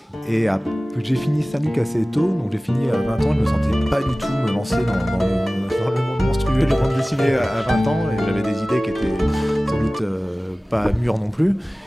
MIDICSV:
0, 0, Header, 1, 4, 480
1, 0, Start_track
1, 0, Key_signature, -1, "minor"
1, 0, Tempo, 508906
1, 133, Time_signature, 3, 2, 24, 8
1, 3970, Tempo, 501253
1, 9508, End_track
2, 0, Start_track
2, 0, Title_t, "Mandolin"
2, 0, Program_c, 0, 25
2, 2770, Note_on_c, 0, 67, 48
2, 2992, Note_off_c, 0, 67, 0
2, 3022, Note_on_c, 0, 69, 68
2, 3248, Note_off_c, 0, 69, 0
2, 3264, Note_on_c, 0, 73, 61
2, 3502, Note_off_c, 0, 73, 0
2, 3514, Note_on_c, 0, 74, 69
2, 3577, Note_off_c, 0, 74, 0
2, 3595, Note_on_c, 0, 74, 53
2, 3631, Note_off_c, 0, 74, 0
2, 3642, Note_on_c, 0, 74, 57
2, 3704, Note_off_c, 0, 74, 0
2, 3716, Note_on_c, 0, 74, 48
2, 3779, Note_off_c, 0, 74, 0
2, 3790, Note_on_c, 0, 74, 56
2, 3846, Note_off_c, 0, 74, 0
2, 3857, Note_on_c, 0, 74, 51
2, 3922, Note_off_c, 0, 74, 0
2, 3981, Note_on_c, 0, 76, 76
2, 4223, Note_on_c, 0, 74, 66
2, 4228, Note_off_c, 0, 76, 0
2, 4285, Note_off_c, 0, 74, 0
2, 4462, Note_on_c, 0, 77, 67
2, 4522, Note_off_c, 0, 77, 0
2, 4536, Note_on_c, 0, 77, 55
2, 4596, Note_off_c, 0, 77, 0
2, 4609, Note_on_c, 0, 77, 62
2, 4652, Note_off_c, 0, 77, 0
2, 4663, Note_on_c, 0, 77, 59
2, 4716, Note_off_c, 0, 77, 0
2, 4727, Note_on_c, 0, 77, 62
2, 4784, Note_off_c, 0, 77, 0
2, 4796, Note_on_c, 0, 77, 65
2, 4863, Note_off_c, 0, 77, 0
2, 4919, Note_on_c, 0, 76, 68
2, 5150, Note_off_c, 0, 76, 0
2, 5173, Note_on_c, 0, 74, 66
2, 5388, Note_off_c, 0, 74, 0
2, 5397, Note_on_c, 0, 69, 69
2, 5627, Note_off_c, 0, 69, 0
2, 5647, Note_on_c, 0, 69, 66
2, 5862, Note_off_c, 0, 69, 0
2, 5872, Note_on_c, 0, 70, 76
2, 6102, Note_off_c, 0, 70, 0
2, 6128, Note_on_c, 0, 74, 69
2, 6343, Note_off_c, 0, 74, 0
2, 6360, Note_on_c, 0, 76, 83
2, 6417, Note_off_c, 0, 76, 0
2, 6429, Note_on_c, 0, 76, 52
2, 6482, Note_off_c, 0, 76, 0
2, 6493, Note_on_c, 0, 76, 63
2, 6535, Note_off_c, 0, 76, 0
2, 6547, Note_on_c, 0, 76, 55
2, 6621, Note_off_c, 0, 76, 0
2, 6633, Note_on_c, 0, 76, 64
2, 6694, Note_off_c, 0, 76, 0
2, 6706, Note_on_c, 0, 76, 49
2, 6773, Note_off_c, 0, 76, 0
2, 6822, Note_on_c, 0, 77, 76
2, 7058, Note_off_c, 0, 77, 0
2, 7062, Note_on_c, 0, 76, 74
2, 7299, Note_off_c, 0, 76, 0
2, 7303, Note_on_c, 0, 79, 91
2, 7757, Note_off_c, 0, 79, 0
2, 7775, Note_on_c, 0, 77, 66
2, 8017, Note_off_c, 0, 77, 0
2, 8022, Note_on_c, 0, 76, 59
2, 8260, Note_on_c, 0, 73, 64
2, 8279, Note_off_c, 0, 76, 0
2, 8503, Note_off_c, 0, 73, 0
2, 8512, Note_on_c, 0, 67, 64
2, 8741, Note_off_c, 0, 67, 0
2, 8742, Note_on_c, 0, 69, 68
2, 8813, Note_off_c, 0, 69, 0
2, 8825, Note_on_c, 0, 69, 55
2, 8868, Note_off_c, 0, 69, 0
2, 8880, Note_on_c, 0, 69, 64
2, 8945, Note_off_c, 0, 69, 0
2, 8957, Note_on_c, 0, 69, 56
2, 9013, Note_off_c, 0, 69, 0
2, 9025, Note_on_c, 0, 69, 65
2, 9076, Note_off_c, 0, 69, 0
2, 9087, Note_on_c, 0, 69, 58
2, 9178, Note_off_c, 0, 69, 0
2, 9204, Note_on_c, 0, 73, 64
2, 9456, Note_off_c, 0, 73, 0
2, 9460, Note_on_c, 0, 74, 61
2, 9508, Note_off_c, 0, 74, 0
2, 9508, End_track
3, 0, Start_track
3, 0, Title_t, "Nylon-string guitar"
3, 0, Program_c, 1, 24
3, 125, Note_on_c, 1, 50, 45
3, 599, Note_off_c, 1, 50, 0
3, 613, Note_on_c, 1, 57, 35
3, 621, Note_on_c, 1, 62, 32
3, 625, Note_on_c, 1, 65, 38
3, 999, Note_off_c, 1, 57, 0
3, 1003, Note_off_c, 1, 62, 0
3, 1006, Note_off_c, 1, 65, 0
3, 1084, Note_on_c, 1, 57, 32
3, 1089, Note_on_c, 1, 62, 30
3, 1091, Note_on_c, 1, 65, 33
3, 1471, Note_off_c, 1, 57, 0
3, 1474, Note_off_c, 1, 62, 0
3, 1474, Note_off_c, 1, 65, 0
3, 1561, Note_on_c, 1, 46, 51
3, 2029, Note_off_c, 1, 46, 0
3, 2041, Note_on_c, 1, 58, 38
3, 2052, Note_on_c, 1, 62, 39
3, 2056, Note_on_c, 1, 65, 41
3, 2428, Note_off_c, 1, 58, 0
3, 2434, Note_off_c, 1, 62, 0
3, 2437, Note_off_c, 1, 65, 0
3, 2530, Note_on_c, 1, 58, 33
3, 2530, Note_on_c, 1, 65, 39
3, 2531, Note_on_c, 1, 70, 43
3, 2533, Note_on_c, 1, 62, 33
3, 2758, Note_off_c, 1, 70, 0
3, 2765, Note_on_c, 1, 74, 56
3, 2916, Note_off_c, 1, 58, 0
3, 2916, Note_off_c, 1, 65, 0
3, 2918, Note_off_c, 1, 62, 0
3, 2990, Note_off_c, 1, 74, 0
3, 3007, Note_on_c, 1, 50, 51
3, 3476, Note_off_c, 1, 50, 0
3, 3501, Note_on_c, 1, 57, 39
3, 3503, Note_on_c, 1, 62, 34
3, 3513, Note_on_c, 1, 65, 45
3, 3878, Note_off_c, 1, 62, 0
3, 3879, Note_off_c, 1, 57, 0
3, 3886, Note_off_c, 1, 65, 0
3, 3981, Note_on_c, 1, 57, 37
3, 3985, Note_on_c, 1, 62, 33
3, 3988, Note_on_c, 1, 65, 43
3, 4359, Note_off_c, 1, 57, 0
3, 4360, Note_off_c, 1, 62, 0
3, 4363, Note_off_c, 1, 65, 0
3, 4439, Note_on_c, 1, 58, 60
3, 4907, Note_off_c, 1, 58, 0
3, 4924, Note_on_c, 1, 70, 38
3, 4928, Note_on_c, 1, 65, 39
3, 4935, Note_on_c, 1, 74, 47
3, 5307, Note_off_c, 1, 70, 0
3, 5310, Note_off_c, 1, 65, 0
3, 5311, Note_off_c, 1, 74, 0
3, 5405, Note_on_c, 1, 65, 35
3, 5408, Note_on_c, 1, 74, 45
3, 5411, Note_on_c, 1, 70, 35
3, 5785, Note_off_c, 1, 65, 0
3, 5786, Note_off_c, 1, 74, 0
3, 5789, Note_off_c, 1, 70, 0
3, 5883, Note_on_c, 1, 55, 62
3, 6344, Note_off_c, 1, 55, 0
3, 6355, Note_on_c, 1, 67, 42
3, 6359, Note_on_c, 1, 70, 37
3, 6364, Note_on_c, 1, 74, 49
3, 6739, Note_off_c, 1, 67, 0
3, 6742, Note_off_c, 1, 70, 0
3, 6743, Note_off_c, 1, 74, 0
3, 6818, Note_on_c, 1, 67, 33
3, 6820, Note_on_c, 1, 70, 29
3, 6824, Note_on_c, 1, 74, 42
3, 7209, Note_off_c, 1, 67, 0
3, 7209, Note_off_c, 1, 70, 0
3, 7213, Note_off_c, 1, 74, 0
3, 7313, Note_on_c, 1, 57, 56
3, 7782, Note_off_c, 1, 57, 0
3, 7796, Note_on_c, 1, 64, 39
3, 7803, Note_on_c, 1, 69, 36
3, 7806, Note_on_c, 1, 73, 42
3, 8186, Note_off_c, 1, 64, 0
3, 8188, Note_off_c, 1, 69, 0
3, 8192, Note_off_c, 1, 73, 0
3, 8279, Note_on_c, 1, 64, 35
3, 8283, Note_on_c, 1, 69, 34
3, 8286, Note_on_c, 1, 73, 38
3, 8669, Note_off_c, 1, 64, 0
3, 8670, Note_off_c, 1, 69, 0
3, 8673, Note_off_c, 1, 73, 0
3, 8767, Note_on_c, 1, 50, 45
3, 9233, Note_off_c, 1, 50, 0
3, 9242, Note_on_c, 1, 62, 42
3, 9246, Note_on_c, 1, 65, 38
3, 9248, Note_on_c, 1, 69, 47
3, 9508, Note_off_c, 1, 62, 0
3, 9508, Note_off_c, 1, 65, 0
3, 9508, Note_off_c, 1, 69, 0
3, 9508, End_track
4, 0, Start_track
4, 0, Title_t, "Upright bass"
4, 0, Program_c, 2, 32
4, 3003, Note_on_c, 2, 38, 82
4, 3628, Note_off_c, 2, 38, 0
4, 4454, Note_on_c, 2, 34, 83
4, 5073, Note_off_c, 2, 34, 0
4, 5868, Note_on_c, 2, 31, 74
4, 6493, Note_off_c, 2, 31, 0
4, 7312, Note_on_c, 2, 33, 74
4, 7942, Note_off_c, 2, 33, 0
4, 8759, Note_on_c, 2, 38, 82
4, 9386, Note_off_c, 2, 38, 0
4, 9508, End_track
0, 0, End_of_file